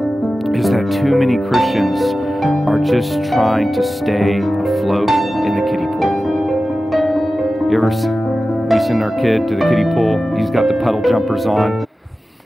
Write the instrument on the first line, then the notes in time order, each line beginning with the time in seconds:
upright piano
Already playing: G3 A3 C4 A4
0.00 D4
0.22 A3
0.44 D4
0.64 G2
0.89 D4
1.12 B4
1.33 D4
1.54 C4 A5
1.77 D4
2.01 B4
2.22 D4
2.42 D3 G5
2.67 D4
2.89 B4
3.10 D4
3.32 C4 F#5
3.56 D4
3.77 B4
4.01 D4
4.21 G2
4.43 D#4
4.65 C5
4.89 D#4
5.08 D4 A5
5.34 D#4
5.57 C5
5.82 D#4
6.02 G3 G5
6.25 D#4
6.48 C5
6.70 D#4
6.92 D4 D#5
7.16 D#4
7.38 C5
7.61 D#4
7.82 A2
8.03 E4
8.25 C4
8.49 E4
8.71 D4 E5
8.93 E4
9.16 C4
9.38 E4
9.61 E3 D5
9.86 E4
10.10 C4
10.32 E4
10.56 D4 C5
10.81 E4
11.04 C4 B4
11.31 E4
11.56 A2 A4
11.82 D4